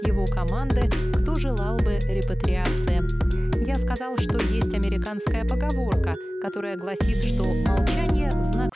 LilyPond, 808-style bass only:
\new Staff \with { instrumentName = "808-style bass" } { \clef bass \time 4/4 \key ees \minor \tempo 4 = 138 ees,,4. ees,,16 ees,,8. ees,,4 ges,,8 | ees,,4. ees,,4 ees,,8. ees,,8. | bes,,4 r8 bes,,16 bes,,8. bes,,4 r8 | bes,,4. f,8 r2 |
ees,,4. ees,,16 ees,,8. ees,,4 ges,,8 | }